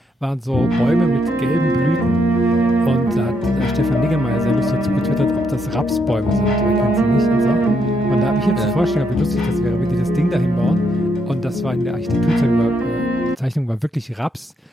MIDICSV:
0, 0, Header, 1, 3, 480
1, 0, Start_track
1, 0, Tempo, 727273
1, 350, Time_signature, 4, 2, 24, 8
1, 1788, Tempo, 708383
1, 5148, Tempo, 734394
1, 8866, End_track
2, 0, Start_track
2, 0, Title_t, "Felt piano"
2, 0, Program_c, 0, 0
2, 350, Note_on_c, 0, 34, 34
2, 453, Control_c, 0, 64, 127
2, 473, Note_on_c, 0, 58, 27
2, 589, Note_on_c, 0, 65, 30
2, 666, Note_off_c, 0, 58, 0
2, 712, Note_on_c, 0, 70, 30
2, 784, Note_off_c, 0, 65, 0
2, 953, Note_on_c, 0, 58, 27
2, 1075, Note_on_c, 0, 65, 27
2, 1097, Note_off_c, 0, 70, 0
2, 1144, Note_off_c, 0, 58, 0
2, 1195, Note_on_c, 0, 73, 27
2, 1265, Note_off_c, 0, 65, 0
2, 1285, Note_off_c, 0, 34, 0
2, 1308, Note_on_c, 0, 41, 26
2, 1384, Note_off_c, 0, 73, 0
2, 1435, Note_on_c, 0, 58, 28
2, 1500, Note_off_c, 0, 41, 0
2, 1550, Note_on_c, 0, 65, 34
2, 1623, Note_off_c, 0, 58, 0
2, 1665, Note_on_c, 0, 73, 30
2, 1740, Note_off_c, 0, 65, 0
2, 1909, Note_on_c, 0, 58, 30
2, 2035, Note_on_c, 0, 65, 35
2, 2053, Note_off_c, 0, 73, 0
2, 2103, Note_off_c, 0, 58, 0
2, 2157, Note_on_c, 0, 73, 33
2, 2225, Note_off_c, 0, 65, 0
2, 2273, Note_off_c, 0, 73, 0
2, 2275, Note_on_c, 0, 36, 43
2, 2283, Control_c, 0, 64, 0
2, 2382, Control_c, 0, 64, 127
2, 2389, Note_on_c, 0, 58, 34
2, 2507, Note_on_c, 0, 63, 35
2, 2579, Note_off_c, 0, 58, 0
2, 2628, Note_on_c, 0, 75, 39
2, 2698, Note_off_c, 0, 63, 0
2, 2871, Note_on_c, 0, 58, 34
2, 2990, Note_on_c, 0, 63, 34
2, 3012, Note_off_c, 0, 75, 0
2, 3062, Note_off_c, 0, 58, 0
2, 3113, Note_on_c, 0, 75, 38
2, 3183, Note_off_c, 0, 63, 0
2, 3204, Note_off_c, 0, 36, 0
2, 3238, Note_on_c, 0, 43, 33
2, 3304, Note_off_c, 0, 75, 0
2, 3353, Note_on_c, 0, 58, 40
2, 3427, Note_off_c, 0, 43, 0
2, 3475, Note_on_c, 0, 63, 41
2, 3544, Note_off_c, 0, 58, 0
2, 3595, Note_on_c, 0, 75, 37
2, 3666, Note_off_c, 0, 63, 0
2, 3832, Note_on_c, 0, 58, 36
2, 3948, Note_on_c, 0, 63, 40
2, 3978, Note_off_c, 0, 75, 0
2, 4024, Note_off_c, 0, 58, 0
2, 4072, Note_on_c, 0, 75, 38
2, 4141, Note_off_c, 0, 63, 0
2, 4191, Note_off_c, 0, 75, 0
2, 4193, Note_on_c, 0, 36, 51
2, 4205, Control_c, 0, 64, 0
2, 4312, Note_on_c, 0, 56, 37
2, 4314, Control_c, 0, 64, 127
2, 4430, Note_on_c, 0, 65, 42
2, 4501, Note_off_c, 0, 56, 0
2, 4550, Note_on_c, 0, 75, 42
2, 4620, Note_off_c, 0, 65, 0
2, 4789, Note_on_c, 0, 56, 35
2, 4907, Note_on_c, 0, 65, 36
2, 4931, Note_off_c, 0, 75, 0
2, 4979, Note_off_c, 0, 56, 0
2, 5027, Note_on_c, 0, 75, 34
2, 5099, Note_off_c, 0, 65, 0
2, 5121, Note_off_c, 0, 36, 0
2, 5151, Note_on_c, 0, 48, 34
2, 5218, Note_off_c, 0, 75, 0
2, 5267, Note_on_c, 0, 56, 35
2, 5337, Note_off_c, 0, 48, 0
2, 5389, Note_on_c, 0, 65, 34
2, 5455, Note_off_c, 0, 56, 0
2, 5510, Note_on_c, 0, 75, 30
2, 5577, Note_off_c, 0, 65, 0
2, 5745, Note_on_c, 0, 56, 31
2, 5869, Note_on_c, 0, 65, 32
2, 5891, Note_off_c, 0, 75, 0
2, 5937, Note_off_c, 0, 56, 0
2, 5993, Note_on_c, 0, 75, 29
2, 6060, Note_off_c, 0, 65, 0
2, 6109, Note_off_c, 0, 75, 0
2, 6113, Note_on_c, 0, 37, 36
2, 6118, Control_c, 0, 64, 0
2, 6237, Note_on_c, 0, 56, 25
2, 6248, Control_c, 0, 64, 127
2, 6347, Note_on_c, 0, 65, 31
2, 6425, Note_off_c, 0, 56, 0
2, 6472, Note_on_c, 0, 73, 28
2, 6541, Note_off_c, 0, 65, 0
2, 6716, Note_on_c, 0, 56, 25
2, 6836, Note_on_c, 0, 65, 27
2, 6858, Note_off_c, 0, 73, 0
2, 6908, Note_off_c, 0, 56, 0
2, 6957, Note_on_c, 0, 73, 27
2, 7028, Note_off_c, 0, 65, 0
2, 7053, Note_off_c, 0, 37, 0
2, 7077, Note_on_c, 0, 44, 24
2, 7149, Note_off_c, 0, 73, 0
2, 7192, Note_on_c, 0, 56, 28
2, 7269, Note_off_c, 0, 44, 0
2, 7316, Note_on_c, 0, 65, 28
2, 7387, Note_off_c, 0, 56, 0
2, 7433, Note_on_c, 0, 73, 24
2, 7508, Note_off_c, 0, 65, 0
2, 7678, Note_on_c, 0, 56, 25
2, 7796, Note_on_c, 0, 65, 28
2, 7821, Note_off_c, 0, 73, 0
2, 7871, Note_off_c, 0, 56, 0
2, 7915, Note_on_c, 0, 73, 27
2, 7989, Note_off_c, 0, 65, 0
2, 8036, Note_off_c, 0, 73, 0
2, 8036, Note_on_c, 0, 34, 36
2, 8050, Control_c, 0, 64, 0
2, 8148, Control_c, 0, 64, 127
2, 8153, Note_on_c, 0, 58, 27
2, 8272, Note_on_c, 0, 65, 31
2, 8345, Note_off_c, 0, 58, 0
2, 8390, Note_on_c, 0, 70, 32
2, 8463, Note_off_c, 0, 65, 0
2, 8620, Note_on_c, 0, 58, 27
2, 8743, Note_on_c, 0, 65, 28
2, 8771, Note_off_c, 0, 70, 0
2, 8814, Note_off_c, 0, 58, 0
2, 8866, Note_off_c, 0, 34, 0
2, 8866, Note_off_c, 0, 65, 0
2, 8866, End_track
3, 0, Start_track
3, 0, Title_t, "Cello"
3, 0, Program_c, 1, 42
3, 354, Note_on_c, 1, 58, 49
3, 839, Note_on_c, 1, 60, 48
3, 849, Note_off_c, 1, 58, 0
3, 1319, Note_on_c, 1, 58, 59
3, 1329, Note_off_c, 1, 60, 0
3, 2028, Note_on_c, 1, 56, 50
3, 2038, Note_off_c, 1, 58, 0
3, 2261, Note_off_c, 1, 56, 0
3, 2265, Note_on_c, 1, 55, 55
3, 3922, Note_off_c, 1, 55, 0
3, 4184, Note_on_c, 1, 56, 66
3, 4673, Note_on_c, 1, 58, 61
3, 4684, Note_off_c, 1, 56, 0
3, 5144, Note_on_c, 1, 56, 61
3, 5154, Note_off_c, 1, 58, 0
3, 5872, Note_on_c, 1, 55, 49
3, 5882, Note_off_c, 1, 56, 0
3, 6110, Note_on_c, 1, 53, 47
3, 6119, Note_off_c, 1, 55, 0
3, 7801, Note_off_c, 1, 53, 0
3, 8028, Note_on_c, 1, 58, 48
3, 8504, Note_on_c, 1, 60, 45
3, 8514, Note_off_c, 1, 58, 0
3, 8866, Note_off_c, 1, 60, 0
3, 8866, End_track
0, 0, End_of_file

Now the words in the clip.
waren so Bäume mit gelben Blüten. Und da hat äh, Stefan Niggemeier sehr lustig dazu getwittert, ob das Rapsbäume sind. Wer kennt sie nicht und so. Und da habe ich jetzt Ja. die Vorstellung, wie lustig das wäre, wenn die das Ding dahin bauen. Und das war in der Architekturzeichnung war, äh, Zeichnung war wirklich Raps.